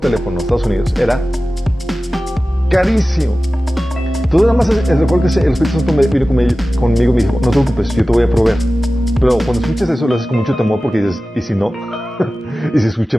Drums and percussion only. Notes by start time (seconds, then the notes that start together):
0.02 snare
0.16 cross-stick, shaker
0.40 cross-stick, shaker
0.49 kick
0.64 cross-stick, shaker
0.86 kick, shaker
0.96 snare
1.10 shaker
1.34 cross-stick, shaker
1.57 shaker
1.66 kick, cross-stick
1.80 shaker
1.89 snare
2.04 shaker
2.13 cross-stick, snare
2.27 shaker
2.37 kick
2.74 kick, shaker
2.83 snare
2.97 shaker
3.20 shaker
3.44 shaker
3.54 cross-stick
3.68 cross-stick, shaker
3.77 snare
3.91 cross-stick, shaker
4.15 cross-stick, shaker
4.24 kick
4.38 cross-stick, shaker
4.61 kick, shaker
4.71 snare
4.85 shaker
5.09 cross-stick, shaker
5.32 shaker
5.41 kick, cross-stick
5.56 shaker
5.65 snare
5.79 shaker
5.88 cross-stick, snare
6.02 shaker
6.12 kick
6.49 kick, shaker
6.59 snare
6.73 shaker
6.96 shaker
7.20 shaker
7.29 cross-stick
7.44 cross-stick, shaker
7.52 snare
7.67 cross-stick, shaker
7.90 cross-stick, shaker
7.99 kick
8.13 cross-stick, shaker
8.37 kick, shaker
8.46 snare
8.60 shaker
8.83 cross-stick, shaker
9.07 shaker
9.16 kick, cross-stick
9.31 shaker
9.40 snare
9.54 shaker
9.64 cross-stick, snare
9.77 shaker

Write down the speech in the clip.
teléfono a Estados Unidos era carísimo. Entonces nada más recuerdo que el Espíritu Santo vino conmigo y me dijo, no te preocupes, yo te voy a proveer. Pero cuando escuchas eso lo haces con mucho temor porque dices, ¿y si no? ¿Y si escuché